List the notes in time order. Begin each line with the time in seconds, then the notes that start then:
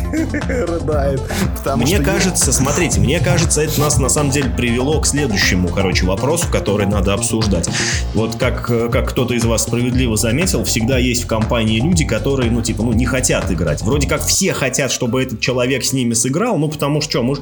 Already playing: F2
0.05 F4, closed hi-hat
0.17 F1 C4, open hi-hat, cabasa
0.29 A3, closed hi-hat, cabasa
0.42 F2 F3, kick, clap, closed hi-hat, cabasa
0.54 A4
0.67 F1 F4, open hi-hat, cabasa
0.79 F1 C4, closed hi-hat, cabasa
0.92 F2 A3, kick, closed hi-hat, cabasa
1.05 F3
1.17 F1 A4, open hi-hat, cabasa
1.29 F1 F4, closed hi-hat, cabasa
1.42 F2 C4, kick, clap, closed hi-hat, cabasa
1.55 A3
1.67 F1 F3, open hi-hat, cabasa
1.80 F1 A4, closed hi-hat, cabasa
1.92 D2 F4, kick, closed hi-hat, cabasa
2.05 D4, closed hi-hat
2.17 A1 A3, open hi-hat, cabasa
2.30 F3, closed hi-hat, cabasa
2.42 D2 D3, kick, clap, closed hi-hat, cabasa
2.55 F4
2.67 A1 D4, open hi-hat, cabasa
2.80 A1 A3, closed hi-hat, cabasa
2.92 D2 F3, kick, closed hi-hat, cabasa
3.05 D3, open hi-hat
3.17 A1 F4, open hi-hat, cabasa
3.30 A1 D4, closed hi-hat, cabasa
3.42 D2 A3, kick, clap, closed hi-hat, cabasa
3.55 F3
3.67 A1 D3, open hi-hat, cabasa
3.80 A1 F4, closed hi-hat, cabasa
3.92 F2 A4, kick, closed hi-hat, cabasa
4.05 F4, closed hi-hat
4.17 F1 C4, open hi-hat, cabasa
4.30 A3, closed hi-hat, cabasa
4.42 F2 F3, kick, clap, closed hi-hat, cabasa
4.54 A4
4.67 F1 F4, open hi-hat, cabasa
4.79 F1 C4, closed hi-hat, cabasa
4.92 F2 A3, kick, closed hi-hat, cabasa
5.05 F3
5.17 F1 A4, open hi-hat, cabasa
5.30 F1 F4, closed hi-hat, cabasa
5.42 F2 C4, kick, clap, closed hi-hat, cabasa
5.55 A3
5.67 F1 F3, open hi-hat, cabasa
5.80 F1 A4, closed hi-hat, cabasa
5.92 A#1 F4, kick, closed hi-hat, cabasa
6.05 D4, closed hi-hat
6.17 A#2 A#3, open hi-hat, cabasa
6.30 F3, closed hi-hat, cabasa
6.42 A#1 D3, kick, clap, closed hi-hat, cabasa
6.55 F4, closed hi-hat
6.67 A#2 D4, open hi-hat, cabasa
6.80 A#2 A#3, closed hi-hat, cabasa
6.92 A#1 F3, kick, closed hi-hat, cabasa
7.05 D3, open hi-hat
7.17 A#2 F4, open hi-hat, cabasa
7.29 A#2 D4, closed hi-hat, cabasa
7.42 A#1 A#3, kick, snare, clap, closed hi-hat, cabasa
7.55 F3, snare, closed hi-hat
7.67 A#2 D3, snare, open hi-hat, cabasa
7.79 A#2 F4, snare, closed hi-hat, cabasa
7.92 A#1, kick, closed hi-hat, crash, cabasa
8.17 A#2, open hi-hat, cabasa
8.30 closed hi-hat, cabasa
8.42 A#1, kick, clap, closed hi-hat, cabasa
8.55 closed hi-hat
8.67 A#2, open hi-hat, cabasa
8.80 A#2, closed hi-hat, cabasa
8.92 A#1, kick, closed hi-hat, cabasa
9.05 closed hi-hat
9.17 A#2, open hi-hat, cabasa
9.30 A#2, closed hi-hat, cabasa
9.42 A#1, kick, clap, closed hi-hat, cabasa
9.55 closed hi-hat
9.67 A#2, open hi-hat, cabasa
9.80 A#2, closed hi-hat, cabasa
9.92 F2, kick, closed hi-hat, cabasa
10.17 F1, open hi-hat, cabasa
10.30 closed hi-hat, cabasa
10.42 F2, kick, clap, closed hi-hat, cabasa
10.55 closed hi-hat
10.67 F1, open hi-hat, cabasa
10.80 F1, closed hi-hat, cabasa
10.92 F2, kick, closed hi-hat, cabasa
11.04 closed hi-hat
11.17 F1, open hi-hat, cabasa
11.30 F1, closed hi-hat, cabasa
11.42 F2, kick, clap, closed hi-hat, cabasa
11.55 closed hi-hat
11.67 F1, open hi-hat, cabasa
11.80 F1, closed hi-hat, cabasa
11.92 G2, kick, closed hi-hat, cabasa
12.17 G1, open hi-hat, cabasa
12.30 closed hi-hat, cabasa
12.42 G2, kick, clap, closed hi-hat, cabasa
12.55 closed hi-hat
12.67 G1, open hi-hat, cabasa
12.80 G1, closed hi-hat, cabasa
12.92 G2, kick, closed hi-hat, cabasa
13.05 closed hi-hat
13.17 G1, open hi-hat, cabasa
13.30 G1, closed hi-hat, cabasa
13.42 G2, kick, clap, closed hi-hat, cabasa
13.55 closed hi-hat
13.67 G1, open hi-hat, cabasa
13.80 G1, closed hi-hat, cabasa
13.92 F2, kick, closed hi-hat, cabasa
14.17 F1, open hi-hat, cabasa
14.30 closed hi-hat, cabasa